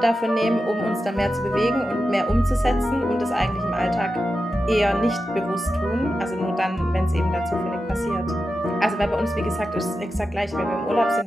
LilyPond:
<<
  \new Staff \with { instrumentName = "Accordion" } { \time 3/4 \key ees \minor \tempo 4 = 161 \tuplet 3/2 { bes'4 d''8 } ees''4. r8 | ces''4 ees''8 f''8 ees''4~ | ees''4 aes'8 bes'8 ces''8 ees''8 | d''8 ees''8 f''8 ges''8 f''8 ees''8 |
d''8 f''8 d''8 ges''8 f''8 d''8 | ees''32 d''32 ees''16 ces''8 bes'4 ges'4 | f'8 ges'8 bes'8 f''8 ees''8 ces''8 | bes'8 d''8 ees''8 d''8 ees''4 |
bes'8 d''8 ees''4. r8 | \key ees \major r4 <g' bes'>16 <aes' c''>8. <bes' d''>16 <d'' f''>8. | }
  \new Staff \with { instrumentName = "Upright piano" } { \time 3/4 \key ees \minor r4 <ges bes ees' f'>8 r8 <ges bes ees' f'>8 r8 | r4 <aes ces' ees' f'>8 r8 <aes ces' ees' f'>8 r8 | r4 <aes ces' ees' f'>8 r8 <aes ces' ees' f'>8 r8 | r4 <f bes d' f'>8 r8 <f bes d' f'>8 r8 |
r4 <f bes d' f'>8 r8 <f bes d' f'>8 r8 | r4 <ges bes ees' f'>8 r8 <ges bes ees' f'>8 r8 | r4 <ges bes ees' f'>8 r8 <ges bes ees' f'>8 r8 | r4 <ges bes ees' f'>8 r8 <ges bes ees' f'>8 r8 |
r4 <ges bes ees' f'>8 r8 <ges bes ees' f'>8 r8 | \key ees \major r4 <g bes d' ees'>8 r8 <g bes d' ees'>8 r8 | }
  \new Staff \with { instrumentName = "Upright bass" } { \clef bass \time 3/4 \key ees \minor r2. | f,,2 r4 | f,,2 r4 | bes,,2 r4 |
bes,,2 r4 | ees,2 r4 | ees,2 r4 | ees,2 r4 |
ees,2 r4 | \key ees \major ees,2 r4 | }
>>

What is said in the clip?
dafür nehmen, um uns dann mehr zu bewegen und mehr umzusetzen und es eigentlich im Alltag eher nicht bewusst tun. Also nur dann, wenn es eben dann zufällig passiert. Also weil bei uns, wie gesagt, ist exakt gleich. Wenn wir im Urlaub sind,